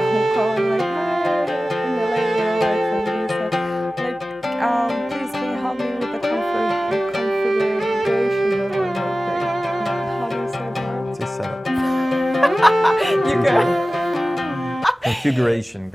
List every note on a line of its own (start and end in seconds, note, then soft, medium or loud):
0.00 0.25 C3 medium
0.00 0.26 G3 loud
0.00 0.59 A4 loud
0.34 0.52 C3 medium
0.34 0.53 G3 medium
0.56 0.75 C3 medium
0.56 0.75 G3 medium
0.56 0.82 G4 loud
0.79 1.16 F3 medium
0.79 1.16 C4 loud
0.79 1.49 F4 loud
1.25 1.43 F3 medium
1.25 1.44 C4 medium
1.47 1.66 F3 medium
1.47 1.66 C4 medium
1.47 3.97 A4 medium
1.70 2.07 F3 medium
1.70 2.07 C4 medium
2.16 2.34 F3 medium
2.16 2.35 C4 medium
2.38 2.56 F3 medium
2.38 2.57 C4 medium
2.61 2.97 F3 loud
2.61 2.98 C4 loud
3.06 3.24 F3 medium
3.06 3.25 C4 medium
3.29 3.47 F3 medium
3.29 3.48 C4 medium
3.52 3.88 F3 loud
3.52 3.89 C4 loud
3.97 4.15 F3 medium
3.97 4.16 C4 medium
4.20 4.38 F3 medium
4.20 4.39 C4 medium
4.43 4.79 G3 medium
4.43 5.13 C4 medium
4.43 4.80 D4 medium
4.89 5.07 G3 medium
4.89 5.07 D4 medium
5.11 5.29 G3 medium
5.11 5.32 D4 medium
5.11 5.29 D4 medium
5.32 5.70 G3 medium
5.32 5.57 D4 medium
5.32 5.70 D4 medium
5.56 6.02 C4 medium
5.79 5.97 G3 medium
5.79 5.97 D4 medium
6.00 6.19 G3 medium
6.00 6.22 D4 medium
6.00 6.20 D4 medium
6.23 6.60 G3 medium
6.23 6.60 D4 medium
6.23 6.93 F4 loud
6.69 6.87 G3 medium
6.69 6.88 D4 medium
6.91 7.10 G3 medium
6.91 7.10 D4 medium
6.91 7.13 G4 medium
7.14 7.50 G3 medium
7.14 7.51 D4 loud
7.14 7.82 G4 loud
7.60 7.78 G3 medium
7.60 7.78 D4 medium
7.80 8.00 G3 medium
7.80 8.01 D4 medium
7.80 8.07 A4 loud
8.05 8.41 C3 medium
8.05 8.42 G3 loud
8.05 8.74 G4 loud
8.51 8.69 C3 medium
8.51 8.69 G3 medium
8.73 8.91 C3 medium
8.73 8.91 G3 medium
8.73 11.22 F4 medium
8.95 9.31 C3 medium
8.95 9.32 G3 medium
9.40 9.59 C3 medium
9.40 9.59 G3 medium
9.63 9.81 C3 medium
9.63 9.82 G3 medium
9.85 10.22 C3 medium
9.85 10.22 G3 loud
10.30 10.49 C3 medium
10.30 10.50 G3 medium
10.53 10.72 C3 medium
10.53 10.72 G3 medium
10.75 11.12 C3 loud
10.75 11.13 G3 loud
11.21 11.39 C3 medium
11.21 11.40 G3 medium
11.43 11.62 C3 medium
11.43 11.62 G3 medium
11.65 12.02 F3 medium
11.65 12.36 C4 medium
11.65 12.03 C4 medium
11.65 12.58 C4 medium
12.11 12.30 F3 medium
12.11 12.30 C4 medium
12.34 12.53 F3 medium
12.34 12.53 C4 medium
12.34 12.58 F4 medium
12.56 12.94 F3 medium
12.56 12.94 C4 medium
12.56 13.02 A4 loud
12.56 13.04 A4 medium
13.01 13.20 F3 medium
13.01 13.21 C4 medium
13.01 13.25 G4 medium
13.01 13.50 G4 medium
13.24 13.43 F3 medium
13.24 13.43 C4 medium
13.24 13.46 F4 medium
13.47 13.84 F3 medium
13.47 13.84 C4 medium
13.47 13.89 F4 medium
13.47 13.93 F4 medium
13.91 14.11 F3 medium
13.91 14.12 C4 medium
13.91 14.15 F4 medium
13.91 13.97 G4 medium
13.96 14.40 F4 medium
14.14 14.33 F3 medium
14.14 14.34 C4 medium
14.14 14.31 D4 medium
14.31 14.38 D4 medium
14.36 14.74 F3 medium
14.36 14.84 C4 medium
14.36 14.74 C4 medium
14.36 14.84 C4 medium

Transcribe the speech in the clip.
I would call him like, hi, in LA, you know, like from Ibiza, like um, please can you help me with the config- uh, configuration? Oh, not great. Uh, how do you say the word? Say setup. You can. configuration.